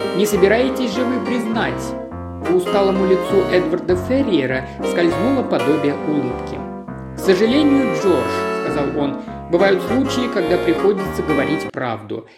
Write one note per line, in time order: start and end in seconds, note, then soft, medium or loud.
0.00 0.21 G3 medium
0.00 0.23 G#3 medium
0.00 0.23 A#3 soft
0.00 0.22 C4 medium
0.00 0.23 C4 soft
0.00 0.21 D#4 medium
0.00 0.23 G4 medium
0.00 0.21 A#4 loud
0.25 0.34 D#3 medium
0.25 0.34 A#3 medium
0.25 0.34 C4 medium
0.25 0.34 G#4 medium
0.32 0.58 D#2 medium
0.32 0.52 A#3 medium
0.32 0.52 C4 medium
0.32 0.52 G4 medium
0.36 0.52 D#3 medium
0.55 0.94 G3 medium
0.55 0.94 A#3 medium
0.55 0.94 C4 medium
0.55 0.94 D#4 loud
0.62 0.82 G#3 medium
0.62 0.82 A#3 soft
0.62 0.82 C4 soft
0.62 0.82 G4 medium
0.92 1.18 G2 medium
0.92 1.21 G3 medium
0.92 1.21 A#3 medium
0.92 1.22 C#4 medium
0.92 1.22 F4 medium
1.21 1.42 F3 medium
1.21 1.41 G3 soft
1.21 1.42 A#3 soft
1.21 1.42 F4 medium
1.21 1.42 G4 medium
1.26 1.43 A#3 medium
1.26 1.43 C#4 medium
1.44 1.53 G3 medium
1.44 1.53 A#3 medium
1.44 1.53 C#4 medium
1.44 1.53 F4 medium
1.52 1.78 C2 medium
1.52 1.99 G3 medium
1.52 1.98 A#3 medium
1.52 1.98 C4 medium
1.52 1.98 E4 medium
1.82 2.02 A#3 soft
1.82 2.02 C4 soft
1.82 2.02 E4 medium
2.11 2.37 F2 medium
2.41 2.61 F3 medium
2.41 2.61 G#3 soft
2.41 2.52 C4 medium
2.41 2.61 D#4 medium
2.41 2.52 G4 medium
2.45 2.53 D#3 medium
2.45 2.53 G#3 medium
2.66 2.91 F3 medium
2.66 2.91 C4 medium
2.66 2.91 D#4 medium
2.66 2.91 G#4 medium
2.72 2.97 C2 medium
2.72 2.97 C3 medium
2.95 3.23 G#3 medium
2.95 3.22 D#4 medium
2.95 3.22 F4 medium
2.95 3.22 C5 loud
3.01 3.21 F3 medium
3.01 3.21 G#3 soft
3.01 3.21 D#4 medium
3.25 3.63 A3 medium
3.25 3.63 D#4 medium
3.25 3.63 F#4 medium
3.25 3.63 C#5 loud
3.29 3.56 B1 medium
3.29 3.56 D#3 medium
3.59 3.79 A3 soft
3.59 3.80 B3 soft
3.59 3.80 C#4 soft
3.59 3.80 D#4 medium
3.89 4.15 F#1 medium
3.89 4.15 F#2 medium
4.19 4.39 A3 medium
4.19 4.39 B3 soft
4.19 4.40 C#4 soft
4.19 4.40 D#4 medium
4.49 4.75 C#2 medium
4.79 4.99 G3 soft
4.79 4.99 C4 soft
4.79 4.98 C4 medium
4.79 4.99 C#4 soft
4.79 4.99 D#4 soft
4.79 4.98 D#4 medium
4.79 4.99 F4 medium
4.79 4.98 A#4 loud
4.83 4.99 G3 medium
4.99 5.10 F3 medium
4.99 5.10 C4 medium
4.99 5.10 D#4 medium
4.99 5.10 G#4 medium
5.09 5.35 G#1 medium
5.09 5.38 G#3 medium
5.09 5.38 D#4 medium
5.09 5.38 F4 loud
5.09 5.38 C#5 loud
5.39 5.59 G3 soft
5.39 5.59 C4 soft
5.39 5.59 C#4 soft
5.39 5.59 D#4 soft
5.39 5.59 F4 medium
5.59 5.87 G3 medium
5.59 5.87 D4 medium
5.59 5.87 F4 loud
5.59 5.86 B4 loud
5.69 5.95 G2 medium
5.90 6.74 F3 medium
5.90 6.74 B3 medium
5.90 6.74 D4 medium
5.90 6.74 G4 medium
5.99 6.19 G3 medium
5.99 6.19 B3 soft
5.99 6.19 F4 medium
6.30 6.55 D2 medium
6.58 6.78 G3 soft
6.58 6.78 B3 soft
6.58 6.78 F4 medium
6.88 7.14 C2 medium
7.17 7.37 A#3 soft
7.17 7.38 C4 soft
7.17 7.38 D#4 medium
7.23 7.38 G3 medium
7.23 7.38 A#3 medium
7.23 7.38 C#4 medium
7.23 7.38 F4 medium
7.40 7.98 D#3 medium
7.40 7.98 A#3 medium
7.40 7.98 C4 medium
7.40 7.98 G4 loud
7.48 7.74 G1 medium
7.77 7.97 A#3 soft
7.77 7.98 C4 soft
7.77 7.98 D#4 medium
7.99 9.17 F#3 loud
7.99 9.17 C#4 loud
7.99 8.69 E4 loud
7.99 9.17 A4 loud
8.06 8.32 F#2 medium
8.37 8.57 F#3 soft
8.37 8.57 A3 soft
8.37 8.57 E4 medium
8.67 8.93 B1 medium
8.67 8.93 D#3 medium
8.97 9.17 A3 medium
8.97 9.17 B3 soft
8.97 9.17 C#4 soft
8.97 9.17 D#4 medium
9.27 9.53 C#2 medium
9.56 9.75 D#3 medium
9.56 9.76 F3 medium
9.56 9.75 G#3 medium
9.56 9.76 C4 soft
9.56 9.75 C4 medium
9.56 9.77 C#4 medium
9.56 9.75 G4 medium
9.78 9.88 F3 medium
9.78 9.87 C4 medium
9.78 9.88 C#4 medium
9.78 9.88 G#4 medium
9.87 10.12 G#1 medium
9.87 9.96 D#3 medium
9.87 9.96 G#3 medium
9.87 9.96 C4 medium
9.87 9.97 G4 medium
10.05 10.33 F3 medium
10.05 10.33 C4 medium
10.05 10.33 C#4 medium
10.05 10.33 G#4 loud
10.16 10.36 F3 medium
10.16 10.36 C4 medium
10.16 10.36 C#4 medium
10.36 10.76 G#3 loud
10.36 10.76 C#4 loud
10.36 10.77 F4 loud
10.36 10.77 A#4 loud
10.46 10.71 A#1 medium
10.75 10.86 F3 medium
10.75 10.95 G#3 medium
10.75 10.95 A#3 soft
10.75 10.96 C#4 medium
10.79 10.87 A#3 medium
10.79 10.87 C#4 medium
10.79 10.86 G#4 medium
10.97 11.27 D#3 medium
10.97 11.27 A#3 medium
10.97 11.27 C#4 medium
10.97 11.27 G4 medium
11.05 11.31 D#2 medium
11.28 11.64 D#3 medium
11.28 11.65 A#3 medium
11.28 11.64 C#4 medium
11.28 11.65 G4 loud
11.35 11.55 G3 medium
11.35 11.55 C#4 soft
11.35 11.55 D#4 medium
11.65 11.70 G#2 medium
11.65 11.70 C4 medium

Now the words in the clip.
«Не собираетесь же вы признать?» По усталому лицу Эдварда Ферриера скользнуло подобие улыбки. «К сожалению, Джордж»,– сказал он,– «бывают случаи, когда приходится говорить правду.